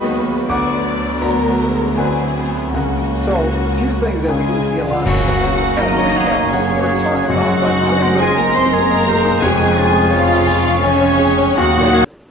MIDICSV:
0, 0, Header, 1, 14, 480
1, 0, Start_track
1, 0, Key_signature, 6, "major"
1, 0, Tempo, 727273
1, 322, Time_signature, 3, 2, 24, 8
1, 802, Tempo, 768246
1, 3202, Tempo, 731707
1, 4162, Tempo, 770218
1, 4642, Tempo, 709220
1, 6562, Tempo, 726392
1, 7830, End_track
2, 0, Start_track
2, 0, Title_t, "Flute section"
2, 0, Program_c, 0, 73
2, 3198, Note_on_c, 0, 85, 66
2, 4615, Note_off_c, 0, 85, 0
2, 4634, Note_on_c, 0, 84, 73
2, 6080, Note_on_c, 0, 85, 77
2, 6081, Note_off_c, 0, 84, 0
2, 7524, Note_off_c, 0, 85, 0
2, 7528, Note_on_c, 0, 87, 90
2, 7830, Note_off_c, 0, 87, 0
2, 7830, End_track
3, 0, Start_track
3, 0, Title_t, "Violin section"
3, 0, Program_c, 1, 48
3, 0, Note_on_c, 1, 66, 63
3, 309, Note_off_c, 1, 66, 0
3, 317, Note_on_c, 1, 66, 68
3, 553, Note_off_c, 1, 66, 0
3, 559, Note_on_c, 1, 62, 65
3, 1260, Note_off_c, 1, 62, 0
3, 1273, Note_on_c, 1, 64, 55
3, 1745, Note_on_c, 1, 66, 58
3, 1753, Note_off_c, 1, 64, 0
3, 2713, Note_on_c, 1, 80, 63
3, 2714, Note_off_c, 1, 66, 0
3, 2714, Note_on_c, 1, 65, 53
3, 3056, Note_off_c, 1, 80, 0
3, 3069, Note_off_c, 1, 65, 0
3, 3085, Note_on_c, 1, 77, 72
3, 3192, Note_on_c, 1, 78, 90
3, 3201, Note_off_c, 1, 77, 0
3, 3677, Note_off_c, 1, 78, 0
3, 3678, Note_on_c, 1, 75, 90
3, 4150, Note_on_c, 1, 73, 74
3, 4158, Note_off_c, 1, 75, 0
3, 4636, Note_off_c, 1, 73, 0
3, 4636, Note_on_c, 1, 78, 103
3, 5239, Note_off_c, 1, 78, 0
3, 5254, Note_on_c, 1, 80, 95
3, 5371, Note_on_c, 1, 82, 96
3, 5375, Note_off_c, 1, 80, 0
3, 5493, Note_off_c, 1, 82, 0
3, 5496, Note_on_c, 1, 84, 91
3, 5605, Note_on_c, 1, 82, 104
3, 5615, Note_off_c, 1, 84, 0
3, 6073, Note_on_c, 1, 80, 92
3, 6080, Note_off_c, 1, 82, 0
3, 6550, Note_on_c, 1, 77, 100
3, 6554, Note_off_c, 1, 80, 0
3, 7023, Note_on_c, 1, 73, 108
3, 7030, Note_off_c, 1, 77, 0
3, 7520, Note_off_c, 1, 73, 0
3, 7520, Note_on_c, 1, 78, 127
3, 7830, Note_off_c, 1, 78, 0
3, 7830, End_track
4, 0, Start_track
4, 0, Title_t, "Grand piano"
4, 0, Program_c, 2, 0
4, 0, Control_c, 2, 64, 127
4, 0, Note_on_c, 2, 39, 75
4, 0, Note_on_c, 2, 51, 67
4, 0, Note_on_c, 2, 63, 62
4, 0, Note_on_c, 2, 66, 59
4, 0, Note_on_c, 2, 71, 67
4, 0, Note_on_c, 2, 75, 79
4, 0, Note_on_c, 2, 77, 69
4, 0, Note_on_c, 2, 78, 72
4, 0, Note_on_c, 2, 83, 100
4, 0, Note_on_c, 2, 85, 81
4, 0, Note_on_c, 2, 87, 95
4, 297, Note_off_c, 2, 63, 0
4, 297, Note_off_c, 2, 66, 0
4, 297, Note_off_c, 2, 83, 0
4, 299, Note_off_c, 2, 39, 0
4, 299, Note_off_c, 2, 71, 0
4, 300, Note_off_c, 2, 51, 0
4, 300, Note_off_c, 2, 75, 0
4, 322, Note_on_c, 2, 38, 76
4, 322, Note_on_c, 2, 50, 67
4, 326, Note_on_c, 2, 86, 91
4, 334, Control_c, 2, 64, 0
4, 336, Note_off_c, 2, 78, 0
4, 336, Note_on_c, 2, 78, 73
4, 337, Note_off_c, 2, 77, 0
4, 337, Note_off_c, 2, 85, 0
4, 340, Note_off_c, 2, 87, 0
4, 424, Control_c, 2, 64, 127
4, 778, Note_off_c, 2, 86, 0
4, 783, Note_off_c, 2, 78, 0
4, 805, Note_on_c, 2, 82, 80
4, 810, Note_on_c, 2, 59, 55
4, 811, Note_on_c, 2, 66, 54
4, 814, Note_on_c, 2, 74, 59
4, 1250, Note_off_c, 2, 38, 0
4, 1250, Note_off_c, 2, 50, 0
4, 1251, Note_off_c, 2, 82, 0
4, 1254, Note_off_c, 2, 59, 0
4, 1254, Note_off_c, 2, 66, 0
4, 1256, Note_off_c, 2, 74, 0
4, 1270, Note_on_c, 2, 60, 44
4, 1272, Note_on_c, 2, 38, 64
4, 1273, Note_on_c, 2, 50, 58
4, 1273, Note_on_c, 2, 66, 49
4, 1278, Note_on_c, 2, 74, 48
4, 1279, Note_on_c, 2, 80, 71
4, 1287, Control_c, 2, 64, 0
4, 1287, Note_on_c, 2, 71, 55
4, 1376, Control_c, 2, 64, 127
4, 1727, Note_off_c, 2, 60, 0
4, 1728, Note_off_c, 2, 66, 0
4, 1731, Note_off_c, 2, 74, 0
4, 1731, Note_off_c, 2, 80, 0
4, 1736, Note_off_c, 2, 71, 0
4, 1738, Note_off_c, 2, 38, 0
4, 1739, Note_off_c, 2, 50, 0
4, 1754, Note_on_c, 2, 49, 53
4, 1757, Note_on_c, 2, 37, 54
4, 1759, Note_on_c, 2, 78, 62
4, 1767, Control_c, 2, 64, 0
4, 1768, Note_on_c, 2, 70, 47
4, 1881, Control_c, 2, 64, 127
4, 2237, Note_off_c, 2, 70, 0
4, 2243, Note_on_c, 2, 61, 43
4, 2246, Note_on_c, 2, 70, 48
4, 2247, Note_on_c, 2, 66, 44
4, 2693, Note_off_c, 2, 49, 0
4, 2695, Note_off_c, 2, 37, 0
4, 2696, Note_off_c, 2, 61, 0
4, 2696, Note_off_c, 2, 78, 0
4, 2697, Note_off_c, 2, 66, 0
4, 2697, Note_off_c, 2, 70, 0
4, 2718, Note_on_c, 2, 49, 53
4, 2719, Note_on_c, 2, 61, 44
4, 2722, Note_on_c, 2, 37, 59
4, 2723, Note_on_c, 2, 65, 41
4, 2726, Note_on_c, 2, 68, 41
4, 2732, Control_c, 2, 64, 0
4, 2862, Control_c, 2, 64, 127
4, 3176, Note_off_c, 2, 61, 0
4, 3178, Note_off_c, 2, 65, 0
4, 3179, Note_off_c, 2, 68, 0
4, 3186, Note_off_c, 2, 49, 0
4, 3188, Note_off_c, 2, 37, 0
4, 3210, Note_on_c, 2, 42, 78
4, 3212, Control_c, 2, 64, 0
4, 3324, Control_c, 2, 64, 127
4, 3329, Note_on_c, 2, 49, 52
4, 3449, Note_on_c, 2, 61, 53
4, 3518, Note_off_c, 2, 49, 0
4, 3570, Note_on_c, 2, 66, 54
4, 3637, Note_off_c, 2, 61, 0
4, 3689, Note_on_c, 2, 70, 59
4, 3759, Note_off_c, 2, 66, 0
4, 3809, Note_on_c, 2, 73, 61
4, 3877, Note_off_c, 2, 70, 0
4, 3927, Note_on_c, 2, 78, 62
4, 3997, Note_off_c, 2, 73, 0
4, 4050, Note_on_c, 2, 82, 67
4, 4115, Note_off_c, 2, 78, 0
4, 4170, Note_on_c, 2, 78, 72
4, 4234, Note_off_c, 2, 82, 0
4, 4285, Note_on_c, 2, 73, 66
4, 4354, Note_off_c, 2, 78, 0
4, 4405, Note_on_c, 2, 66, 59
4, 4476, Note_off_c, 2, 73, 0
4, 4528, Note_on_c, 2, 61, 54
4, 4597, Note_off_c, 2, 66, 0
4, 4620, Note_off_c, 2, 42, 0
4, 4645, Note_off_c, 2, 61, 0
4, 4648, Note_on_c, 2, 42, 77
4, 4653, Control_c, 2, 64, 0
4, 4768, Control_c, 2, 64, 127
4, 4775, Note_on_c, 2, 54, 55
4, 4896, Note_on_c, 2, 63, 58
4, 4968, Note_off_c, 2, 54, 0
4, 5020, Note_on_c, 2, 68, 62
4, 5088, Note_off_c, 2, 63, 0
4, 5137, Note_on_c, 2, 72, 68
4, 5209, Note_off_c, 2, 68, 0
4, 5261, Note_on_c, 2, 75, 67
4, 5328, Note_off_c, 2, 72, 0
4, 5381, Note_on_c, 2, 80, 68
4, 5450, Note_off_c, 2, 75, 0
4, 5503, Note_on_c, 2, 84, 72
4, 5570, Note_off_c, 2, 80, 0
4, 5619, Note_on_c, 2, 80, 73
4, 5690, Note_off_c, 2, 84, 0
4, 5733, Note_on_c, 2, 75, 76
4, 5806, Note_off_c, 2, 80, 0
4, 5850, Note_on_c, 2, 68, 68
4, 5921, Note_off_c, 2, 75, 0
4, 5968, Note_on_c, 2, 63, 63
4, 6038, Note_off_c, 2, 68, 0
4, 6061, Note_off_c, 2, 42, 0
4, 6082, Note_on_c, 2, 41, 86
4, 6085, Note_off_c, 2, 63, 0
4, 6098, Control_c, 2, 64, 0
4, 6189, Control_c, 2, 64, 127
4, 6198, Note_on_c, 2, 53, 64
4, 6318, Note_on_c, 2, 61, 68
4, 6390, Note_off_c, 2, 53, 0
4, 6435, Note_on_c, 2, 68, 64
4, 6511, Note_off_c, 2, 61, 0
4, 6547, Note_on_c, 2, 73, 70
4, 6629, Note_off_c, 2, 68, 0
4, 6670, Note_on_c, 2, 68, 75
4, 6743, Note_off_c, 2, 73, 0
4, 6787, Note_on_c, 2, 80, 79
4, 6864, Note_off_c, 2, 68, 0
4, 6909, Note_on_c, 2, 85, 80
4, 6983, Note_off_c, 2, 80, 0
4, 7030, Note_on_c, 2, 80, 86
4, 7104, Note_off_c, 2, 85, 0
4, 7145, Note_on_c, 2, 73, 84
4, 7227, Note_off_c, 2, 80, 0
4, 7266, Note_on_c, 2, 68, 77
4, 7349, Note_off_c, 2, 73, 0
4, 7393, Note_on_c, 2, 61, 72
4, 7471, Note_off_c, 2, 68, 0
4, 7498, Note_off_c, 2, 41, 0
4, 7520, Note_on_c, 2, 39, 94
4, 7521, Note_off_c, 2, 61, 0
4, 7539, Control_c, 2, 64, 0
4, 7638, Note_on_c, 2, 46, 76
4, 7657, Control_c, 2, 64, 127
4, 7758, Note_on_c, 2, 58, 70
4, 7829, Note_off_c, 2, 46, 0
4, 7830, Note_off_c, 2, 39, 0
4, 7830, Note_off_c, 2, 58, 0
4, 7830, End_track
5, 0, Start_track
5, 0, Title_t, "Oboe"
5, 0, Program_c, 3, 68
5, 3201, Note_on_c, 3, 66, 72
5, 3684, Note_on_c, 3, 70, 77
5, 3694, Note_off_c, 3, 66, 0
5, 3929, Note_on_c, 3, 68, 83
5, 3939, Note_off_c, 3, 70, 0
5, 4645, Note_off_c, 3, 68, 0
5, 4649, Note_on_c, 3, 66, 79
5, 5137, Note_on_c, 3, 70, 89
5, 5147, Note_off_c, 3, 66, 0
5, 5618, Note_on_c, 3, 68, 72
5, 5629, Note_off_c, 3, 70, 0
5, 5847, Note_off_c, 3, 68, 0
5, 5851, Note_on_c, 3, 72, 78
5, 6083, Note_on_c, 3, 73, 91
5, 6093, Note_off_c, 3, 72, 0
5, 6319, Note_on_c, 3, 65, 86
5, 6329, Note_off_c, 3, 73, 0
5, 7335, Note_off_c, 3, 65, 0
5, 7521, Note_on_c, 3, 66, 90
5, 7755, Note_on_c, 3, 68, 83
5, 7765, Note_off_c, 3, 66, 0
5, 7830, Note_off_c, 3, 68, 0
5, 7830, End_track
6, 0, Start_track
6, 0, Title_t, "Violin section"
6, 0, Program_c, 4, 48
6, 0, Note_on_c, 4, 71, 74
6, 316, Note_on_c, 4, 74, 84
6, 319, Note_off_c, 4, 71, 0
6, 790, Note_off_c, 4, 74, 0
6, 803, Note_on_c, 4, 70, 80
6, 1275, Note_off_c, 4, 70, 0
6, 1276, Note_on_c, 4, 68, 60
6, 1750, Note_on_c, 4, 66, 62
6, 1755, Note_off_c, 4, 68, 0
6, 2717, Note_off_c, 4, 66, 0
6, 2720, Note_on_c, 4, 68, 56
6, 3060, Note_off_c, 4, 68, 0
6, 3086, Note_on_c, 4, 65, 58
6, 3202, Note_off_c, 4, 65, 0
6, 3204, Note_on_c, 4, 66, 76
6, 3682, Note_on_c, 4, 63, 84
6, 3684, Note_off_c, 4, 66, 0
6, 4151, Note_off_c, 4, 63, 0
6, 4164, Note_on_c, 4, 61, 66
6, 4643, Note_off_c, 4, 61, 0
6, 4648, Note_on_c, 4, 66, 82
6, 5246, Note_off_c, 4, 66, 0
6, 5259, Note_on_c, 4, 68, 73
6, 5377, Note_off_c, 4, 68, 0
6, 5383, Note_on_c, 4, 70, 82
6, 5499, Note_off_c, 4, 70, 0
6, 5503, Note_on_c, 4, 72, 84
6, 5618, Note_off_c, 4, 72, 0
6, 5626, Note_on_c, 4, 70, 95
6, 6081, Note_off_c, 4, 70, 0
6, 6093, Note_on_c, 4, 68, 78
6, 6565, Note_off_c, 4, 68, 0
6, 6565, Note_on_c, 4, 65, 95
6, 7028, Note_off_c, 4, 65, 0
6, 7028, Note_on_c, 4, 61, 92
6, 7512, Note_off_c, 4, 61, 0
6, 7524, Note_on_c, 4, 66, 109
6, 7830, Note_off_c, 4, 66, 0
6, 7830, End_track
7, 0, Start_track
7, 0, Title_t, "Clarinet"
7, 0, Program_c, 5, 71
7, 2713, Note_on_c, 5, 68, 56
7, 3090, Note_on_c, 5, 65, 57
7, 3099, Note_off_c, 5, 68, 0
7, 3202, Note_off_c, 5, 65, 0
7, 3206, Note_on_c, 5, 66, 83
7, 3693, Note_on_c, 5, 63, 75
7, 3703, Note_off_c, 5, 66, 0
7, 4160, Note_on_c, 5, 61, 65
7, 4169, Note_off_c, 5, 63, 0
7, 4628, Note_off_c, 5, 61, 0
7, 4632, Note_on_c, 5, 66, 80
7, 5252, Note_on_c, 5, 68, 73
7, 5262, Note_off_c, 5, 66, 0
7, 5366, Note_off_c, 5, 68, 0
7, 5370, Note_on_c, 5, 70, 88
7, 5485, Note_off_c, 5, 70, 0
7, 5489, Note_on_c, 5, 72, 83
7, 5603, Note_off_c, 5, 72, 0
7, 5607, Note_on_c, 5, 70, 84
7, 6076, Note_on_c, 5, 68, 77
7, 6086, Note_off_c, 5, 70, 0
7, 6559, Note_on_c, 5, 65, 88
7, 6569, Note_off_c, 5, 68, 0
7, 6868, Note_off_c, 5, 65, 0
7, 7031, Note_on_c, 5, 61, 98
7, 7525, Note_on_c, 5, 66, 114
7, 7535, Note_off_c, 5, 61, 0
7, 7830, Note_off_c, 5, 66, 0
7, 7830, End_track
8, 0, Start_track
8, 0, Title_t, "Viola section"
8, 0, Program_c, 6, 48
8, 0, Note_on_c, 6, 56, 67
8, 0, Note_on_c, 6, 59, 63
8, 314, Note_off_c, 6, 59, 0
8, 323, Note_off_c, 6, 56, 0
8, 324, Note_on_c, 6, 54, 63
8, 325, Note_on_c, 6, 59, 66
8, 794, Note_off_c, 6, 54, 0
8, 801, Note_on_c, 6, 54, 64
8, 1032, Note_off_c, 6, 54, 0
8, 1036, Note_on_c, 6, 56, 59
8, 1258, Note_off_c, 6, 59, 0
8, 1274, Note_off_c, 6, 56, 0
8, 1276, Note_on_c, 6, 57, 60
8, 1278, Note_on_c, 6, 60, 57
8, 1513, Note_off_c, 6, 57, 0
8, 1513, Note_on_c, 6, 59, 54
8, 1749, Note_off_c, 6, 59, 0
8, 1755, Note_on_c, 6, 58, 48
8, 1755, Note_on_c, 6, 61, 51
8, 1756, Note_off_c, 6, 60, 0
8, 2700, Note_off_c, 6, 61, 0
8, 2719, Note_off_c, 6, 58, 0
8, 2720, Note_on_c, 6, 56, 46
8, 2723, Note_on_c, 6, 61, 44
8, 3066, Note_off_c, 6, 61, 0
8, 3072, Note_off_c, 6, 56, 0
8, 3202, Note_on_c, 6, 58, 68
8, 3204, Note_on_c, 6, 61, 63
8, 4617, Note_off_c, 6, 58, 0
8, 4617, Note_off_c, 6, 61, 0
8, 4641, Note_on_c, 6, 56, 71
8, 4641, Note_on_c, 6, 60, 70
8, 6057, Note_off_c, 6, 60, 0
8, 6082, Note_on_c, 6, 61, 75
8, 7498, Note_off_c, 6, 61, 0
8, 7500, Note_off_c, 6, 56, 0
8, 7525, Note_on_c, 6, 58, 89
8, 7527, Note_on_c, 6, 63, 86
8, 7830, Note_off_c, 6, 58, 0
8, 7830, Note_off_c, 6, 63, 0
8, 7830, End_track
9, 0, Start_track
9, 0, Title_t, "Bassoon"
9, 0, Program_c, 7, 70
9, 3197, Note_on_c, 7, 58, 61
9, 4614, Note_off_c, 7, 58, 0
9, 4635, Note_on_c, 7, 56, 68
9, 7307, Note_off_c, 7, 56, 0
9, 7520, Note_on_c, 7, 58, 86
9, 7830, Note_off_c, 7, 58, 0
9, 7830, End_track
10, 0, Start_track
10, 0, Title_t, "French horn section"
10, 0, Program_c, 8, 60
10, 0, Note_on_c, 8, 54, 64
10, 0, Note_on_c, 8, 59, 71
10, 1251, Note_off_c, 8, 59, 0
10, 1276, Note_on_c, 8, 60, 57
10, 1747, Note_off_c, 8, 54, 0
10, 1754, Note_on_c, 8, 54, 57
10, 1755, Note_off_c, 8, 60, 0
10, 1755, Note_on_c, 8, 58, 55
10, 2610, Note_off_c, 8, 54, 0
10, 2610, Note_off_c, 8, 58, 0
10, 2716, Note_on_c, 8, 56, 62
10, 2717, Note_on_c, 8, 61, 44
10, 2720, Note_on_c, 8, 53, 45
10, 2985, Note_off_c, 8, 61, 0
10, 2992, Note_off_c, 8, 53, 0
10, 3058, Note_off_c, 8, 56, 0
10, 3081, Note_on_c, 8, 53, 63
10, 3199, Note_off_c, 8, 53, 0
10, 3199, Note_on_c, 8, 54, 78
10, 3673, Note_on_c, 8, 51, 77
10, 3681, Note_off_c, 8, 54, 0
10, 4155, Note_on_c, 8, 49, 72
10, 4156, Note_off_c, 8, 51, 0
10, 4638, Note_off_c, 8, 49, 0
10, 4642, Note_on_c, 8, 54, 92
10, 5255, Note_off_c, 8, 54, 0
10, 5260, Note_on_c, 8, 56, 79
10, 5375, Note_off_c, 8, 56, 0
10, 5377, Note_on_c, 8, 58, 89
10, 5489, Note_on_c, 8, 60, 84
10, 5494, Note_off_c, 8, 58, 0
10, 5611, Note_on_c, 8, 58, 103
10, 5612, Note_off_c, 8, 60, 0
10, 6083, Note_off_c, 8, 58, 0
10, 6086, Note_on_c, 8, 56, 84
10, 6561, Note_off_c, 8, 56, 0
10, 6564, Note_on_c, 8, 53, 91
10, 7036, Note_on_c, 8, 49, 90
10, 7037, Note_off_c, 8, 53, 0
10, 7416, Note_off_c, 8, 49, 0
10, 7528, Note_on_c, 8, 54, 113
10, 7830, Note_off_c, 8, 54, 0
10, 7830, End_track
11, 0, Start_track
11, 0, Title_t, "Timpani"
11, 0, Program_c, 10, 47
11, 1754, Note_on_c, 10, 49, 65
11, 2453, Note_off_c, 10, 49, 0
11, 2871, Note_on_c, 10, 49, 41
11, 2910, Note_off_c, 10, 49, 0
11, 2918, Note_on_c, 10, 49, 44
11, 2963, Note_off_c, 10, 49, 0
11, 2971, Note_on_c, 10, 49, 54
11, 3012, Note_off_c, 10, 49, 0
11, 3020, Note_on_c, 10, 49, 55
11, 3061, Note_off_c, 10, 49, 0
11, 3069, Note_on_c, 10, 49, 65
11, 3107, Note_off_c, 10, 49, 0
11, 3115, Note_on_c, 10, 49, 83
11, 3163, Note_off_c, 10, 49, 0
11, 3201, Note_on_c, 10, 42, 91
11, 3895, Note_off_c, 10, 42, 0
11, 4644, Note_on_c, 10, 42, 89
11, 5349, Note_off_c, 10, 42, 0
11, 7830, End_track
12, 0, Start_track
12, 0, Title_t, "Cello section"
12, 0, Program_c, 11, 48
12, 0, Note_on_c, 11, 39, 70
12, 318, Note_on_c, 11, 38, 68
12, 321, Note_off_c, 11, 39, 0
12, 1751, Note_on_c, 11, 37, 47
12, 1752, Note_off_c, 11, 38, 0
12, 3044, Note_off_c, 11, 37, 0
12, 3198, Note_on_c, 11, 42, 62
12, 6056, Note_off_c, 11, 42, 0
12, 6079, Note_on_c, 11, 41, 76
12, 7518, Note_on_c, 11, 39, 79
12, 7524, Note_off_c, 11, 41, 0
12, 7830, Note_off_c, 11, 39, 0
12, 7830, End_track
13, 0, Start_track
13, 0, Title_t, "Double bass section"
13, 0, Program_c, 12, 48
13, 0, Note_on_c, 12, 39, 71
13, 322, Note_off_c, 12, 39, 0
13, 322, Note_on_c, 12, 38, 63
13, 1754, Note_off_c, 12, 38, 0
13, 1755, Note_on_c, 12, 37, 53
13, 3047, Note_off_c, 12, 37, 0
13, 3200, Note_on_c, 12, 30, 66
13, 6057, Note_off_c, 12, 30, 0
13, 6083, Note_on_c, 12, 29, 74
13, 7523, Note_on_c, 12, 39, 88
13, 7525, Note_off_c, 12, 29, 0
13, 7830, Note_off_c, 12, 39, 0
13, 7830, End_track
14, 0, Start_track
14, 0, Title_t, "Drums"
14, 3203, Note_on_c, 9, 35, 68
14, 3203, Note_on_c, 9, 49, 71
14, 3269, Note_off_c, 9, 35, 0
14, 3269, Note_off_c, 9, 49, 0
14, 7830, End_track
0, 0, End_of_file